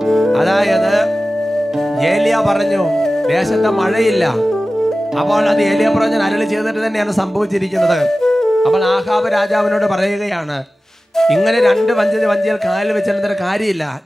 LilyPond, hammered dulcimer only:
\new Staff \with { instrumentName = "Hammered dulcimer" } { \clef bass \time 2/4 \tempo 4 = 70 <a, d>2 | d2 | a,2 | d16 a16 d'16 e'16 a'4~ |
a'4 r4 | r2 | r2 | r2 | }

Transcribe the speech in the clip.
അതായത് ഏലിയ പറഞ്ഞു ദേശത്തെ മഴയില്ല. അപ്പോൾ അത് ഏലിയ പ്രവചൻ അരളി ചെയ്തിട്ട് തന്നെയാണ് സംഭവിച്ചിരിക്കുന്നത്. അപ്പോൾ ആഹാബ് രാജാവിനോട് പറയുകയാണ് ഇങ്ങനെ രണ്ട് വഞ്ച വഞ്ചിയിൽ കാലിൽ വെച്ചിരുന്നൊരു കാര്യമില്ല.